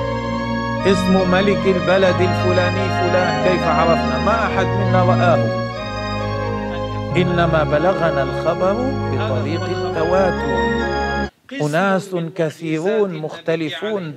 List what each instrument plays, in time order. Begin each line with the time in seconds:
Already playing: double bass section A#1, cello section A#2, french horn section A#3 C#4, viola section C#5, cor anglais C#5, flute A#5
0.00 violin section C5 C6, clarinet C5
0.40 clarinet C#5, violin section C#5 C#6
0.79 double bass section F#1, cello section F#2, french horn section A#3, viola section D#5, clarinet D#5, violin section D#5 D#6
1.19 violin section C#5 C#6, clarinet C#5
1.59 violin section C5 C6, clarinet C5
1.78 violin section D#5 D#6, clarinet D#5
1.98 double bass section G#1, cello section G#2, french horn section G#3 C4, cor anglais C5, violin section C#5 C#6, clarinet C#5, flute G#5
2.19 clarinet F5, violin section F5 F6
2.39 violin section D#5 D#6, clarinet D#5
2.79 violin section F5 F6, clarinet F5
3.18 cello section D#2, double bass section D#2, violin section F#5 F#6, clarinet F#5
3.39 violin section D#5, clarinet D#5
3.44 violin section D#6
3.62 violin section F5 F6, clarinet F5
4.03 violin section D#5 D#6, clarinet D#5
4.45 double bass section A#1, cello section A#2, french horn section F#3 C#4, violin section A#4 A#5, clarinet A#4, viola section C#5, cor anglais C#5, flute F#5
4.88 clarinet C5, violin section C5 C6
5.10 clarinet D#5, violin section D#5 D#6
5.32 violin section C#5 C#6, clarinet C#5
5.76 double bass section G#1, cello section G#2, french horn section G#3 C4, viola section C5, cor anglais C5, violin section D#5 D#6, clarinet D#5, flute G#5
6.19 clarinet C#5, violin section C#5 C#6
6.43 violin section A#4 A#5, clarinet A#4
6.64 violin section C5 C6, clarinet C5
7.10 double bass section C#2, timpani C#3, cello section C#3, french horn section F4, clarinet C#5, violin section C#5 C#6, viola section C#5, cor anglais F5
8.53 double bass section G#1, cello section G#2, viola section G#4
8.99 viola section A#4
9.47 french horn section F#3, trumpet section F#4, viola section C5, flute F#5, violin section F#6
9.93 cello section C#2, double bass section C#2, violin section G#3 C#5 G#6, french horn section G#3, viola section C#4 F4, trumpet section G#4, clarinet C#5, cor anglais F5, flute G#5
10.17 violin section C#4
10.37 french horn section A#3, violin section F4 A#6, trumpet section A#4, flute A#5
10.61 violin section G#4
10.80 french horn section G#3, violin section F4 G#6, trumpet section G#4, flute G#5
11.04 violin section C#4
11.23 french horn section F#3, violin section G#3 F#6, trumpet section F#4, flute F#5